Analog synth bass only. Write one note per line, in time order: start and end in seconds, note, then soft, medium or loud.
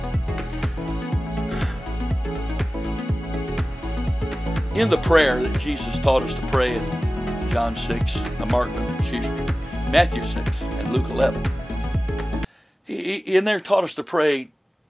0.00 0.33 E1 medium
0.38 0.82 E1 loud
0.88 0.97 A1 medium
1.12 1.44 A1 loud
1.51 1.81 E1 medium
1.86 2.30 A1 medium
2.35 2.67 A1 loud
2.74 2.81 A1 medium
2.84 2.94 A1 medium
3.09 3.40 A1 loud
3.48 3.77 E1 medium
3.83 4.26 A1 medium
4.32 4.72 A1 loud
4.71 4.78 A2 loud
4.81 4.91 A2 medium
4.95 5.02 E1 medium
5.06 5.37 E1 loud
5.44 5.74 B1 medium
5.79 6.23 E1 medium
6.29 6.60 E1 loud
6.67 6.74 E1 medium
6.78 6.87 E1 medium
7.02 7.34 E1 loud
7.41 7.71 B1 medium
7.76 8.20 E1 medium
8.25 8.69 E1 loud
8.74 8.84 A1 medium
8.99 9.30 A1 loud
9.38 9.67 E1 medium
9.73 10.17 A1 medium
10.22 10.53 A1 loud
10.61 10.68 A1 medium
10.71 10.81 A1 medium
10.96 11.27 A1 loud
11.35 11.64 E1 medium
11.70 12.13 A1 medium
12.19 12.45 A1 loud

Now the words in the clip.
In the prayer that Jesus taught us to pray in John 6, uh, um, excuse me, Matthew 6 and Luke 11, he, in there taught us to pray